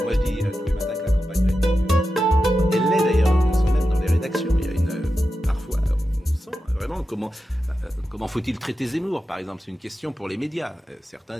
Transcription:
Already playing: D4 B4
0.00 B4
0.12 F#1, cabasa
0.25 F#1 D4, kick, cabasa
0.40 G#2, cabasa
0.53 G#4, cabasa
0.67 D1, kick, cabasa
0.80 D5, cabasa
0.95 cabasa
1.07 A1 E3, kick, cabasa
1.22 cabasa
1.35 A1 F#3, cabasa
1.49 kick, cabasa
1.62 E4 B4, cabasa
1.76 cabasa
1.89 E2 E4 C#5, cabasa
2.04 cabasa
2.16 E4 A4, cross-stick, cabasa
2.31 C#2, cabasa
2.44 F#3 B4, kick, cabasa
2.58 A1 E3, cabasa
2.71 A4, cabasa
2.86 cabasa
2.98 E4 G#4, cabasa
3.13 C#2, cabasa
3.25 E4 F#4, cabasa
3.40 A1, cabasa
3.53 A1 E3, cabasa
3.67 kick, cabasa
3.80 A4, cabasa
3.95 cabasa
4.07 E2 E4, cabasa
4.22 cabasa
4.35 E4, cross-stick, cabasa
4.50 A1, cabasa
4.62 C#4, kick, cabasa
4.77 E2 E3, cabasa
4.90 A3, cabasa
5.04 kick, cabasa
5.17 C#2 A4, cabasa
5.32 cabasa
5.44 G#1, kick, cabasa
5.59 cabasa
5.72 G#1, cabasa
5.86 kick, cabasa
5.99 cabasa
6.13 cabasa
6.25 D2, cabasa
6.41 cabasa
6.53 cross-stick, cabasa
6.68 B1, cabasa
6.80 kick, cabasa
6.95 G#1, cabasa
7.08 cabasa
7.23 cabasa
7.36 cabasa
7.49 B1, cabasa
7.63 cabasa
7.76 G#1, cabasa
7.89 G#1, cabasa
8.04 kick, cabasa
8.17 cabasa
8.32 cabasa
8.44 D2, cabasa
8.59 cabasa
8.72 cross-stick, cabasa
8.86 F#1, cabasa
8.98 F#1, kick, cabasa
9.13 G#2, cabasa
9.27 cabasa
9.40 D1, kick, cabasa
9.54 cabasa
9.69 cabasa

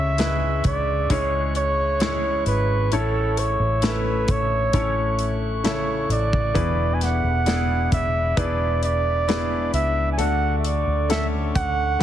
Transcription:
Already playing: C#2 C#3 G#3 C#4 E4 G#4 C#5 E5 C#6 E6
0.18 G#3 E4 G#4 B4, snare, closed hi-hat
0.64 C#2 D5, kick, closed hi-hat
1.09 C#2 G#3 C#4 E4 G#4 C#5 F#6, kick, closed hi-hat
1.55 C#5, closed hi-hat
2.00 G#3 C#4 E4 G#4 C#5, snare, closed hi-hat
2.46 G#1 B4, closed hi-hat
2.92 A1 A2 A3 C#4 E4 A4 C#5 E6, closed hi-hat
3.37 C#5, closed hi-hat
3.60 A1
3.82 A3 C#4 E4 A4 B4 E5, snare, closed hi-hat
4.28 A1 C#5, kick, closed hi-hat
4.73 A1 A3 C#4 E4 A4 C#5 F#6, kick, closed hi-hat
5.19 closed hi-hat
5.64 C#3 A3 E4 A4 C#5 E5, snare, closed hi-hat
6.09 A1 D5, closed hi-hat
6.33 kick
6.54 E1 E2 E3 B3 D4 E4 G#4 B4 E5 B5 D6, kick, closed hi-hat
6.94 G#5
7.01 F#5, snare, closed hi-hat
7.24 E1
7.46 G#3 B3 D4 E4 G#4 D5, snare, closed hi-hat
7.92 E1 E5, kick, closed hi-hat
8.37 E1 B3 D4 E4 G#4 B4 D5, kick, closed hi-hat
8.83 D5, closed hi-hat
9.28 G#3 B3 D4 E4 G#4 B4, snare, closed hi-hat
9.73 C#2 E5, closed hi-hat
10.12 G#5
10.18 D2 D3 A3 D4 F#4 A4 F#5 C#6, closed hi-hat
10.58 E5
10.64 D5, closed hi-hat
10.87 D2
11.09 A3 C#4 D4 F#4 A4 E5, snare, closed hi-hat
11.55 D2 F#5, kick, closed hi-hat
11.99 A3 C#4

